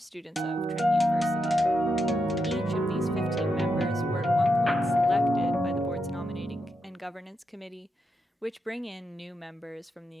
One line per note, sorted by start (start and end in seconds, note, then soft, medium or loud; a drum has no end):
0.36 2.07 D#2 medium
0.36 1.42 D#3 medium
0.36 2.07 D#3 medium
0.36 3.78 F#4 medium
0.36 2.07 A#4 medium
0.36 0.85 F#5 loud
0.36 closed hi-hat medium
0.57 1.64 F#3 medium
0.78 1.86 A#3 medium
0.78 1.17 F5 medium
0.78 closed hi-hat medium
1.00 2.08 D#4 medium
1.00 closed hi-hat medium
1.11 1.22 F#5 medium
1.22 2.08 D#5 medium
1.22 1.51 F#5 medium
1.22 closed hi-hat medium
1.44 2.08 D#3 medium
1.44 3.11 F5 medium
1.44 closed hi-hat soft
1.51 closed hi-hat medium
1.58 closed hi-hat medium
1.65 2.08 F#3 medium
1.65 3.16 D#5 medium
1.87 2.08 A#3 medium
1.98 closed hi-hat medium
2.08 3.79 G#2 medium
2.08 3.15 G#2 medium
2.08 3.79 D#3 medium
2.08 3.79 B4 medium
2.08 3.37 C#5 loud
2.08 closed hi-hat medium
2.30 3.37 D#3 medium
2.30 closed hi-hat soft
2.37 closed hi-hat medium
2.44 closed hi-hat medium
2.51 3.58 F#3 medium
2.51 3.59 B4 medium
2.51 closed hi-hat medium
2.73 3.81 G#3 loud
2.95 3.81 B3 medium
3.16 3.81 G#2 medium
3.16 4.95 D#5 medium
3.37 3.81 D#3 medium
3.37 5.28 C#5 medium
3.37 closed hi-hat medium
3.60 3.81 F#3 medium
3.60 5.65 B4 medium
3.60 closed hi-hat medium
3.81 5.52 A#2 medium
3.81 4.88 A#2 medium
3.81 5.52 F3 medium
3.81 5.52 C#4 medium
3.81 5.52 A#4 medium
3.81 4.30 F#5 medium
3.81 closed hi-hat medium
4.03 5.10 C#3 medium
4.24 5.31 F3 medium
4.24 4.62 F5 medium
4.24 closed hi-hat medium
4.46 5.54 A#3 medium
4.46 closed hi-hat medium
4.56 4.67 F#5 medium
4.67 5.54 C#4 medium
4.67 4.95 F#5 medium
4.67 clap loud
4.67 closed hi-hat medium
4.89 5.54 A#2 medium
4.89 6.56 F5 medium
4.89 closed hi-hat soft
4.96 closed hi-hat medium
5.03 closed hi-hat medium
5.11 5.54 C#3 medium
5.11 6.89 D#5 medium
5.32 5.54 F3 medium
5.44 closed hi-hat medium
5.53 6.61 F#2 medium
5.53 7.25 F#2 medium
5.53 7.25 F#3 medium
5.53 7.25 A#3 medium
5.53 7.25 G#4 medium
5.53 6.61 C#5 loud
5.53 closed hi-hat medium
5.75 6.82 C#3 medium
5.75 closed hi-hat medium
5.81 closed hi-hat medium
5.86 closed hi-hat medium
5.92 closed hi-hat medium
5.96 7.04 F#3 medium
5.96 6.89 A#4 medium
5.96 closed hi-hat medium
6.19 7.26 G#3 loud
6.40 7.26 A#3 medium
6.62 7.26 F#2 medium
6.62 8.53 C#5 medium
6.83 7.26 C#3 medium
6.83 7.11 B4 medium
6.83 clap loud
6.83 closed hi-hat medium
7.05 7.26 F#3 medium
7.05 9.17 A#4 medium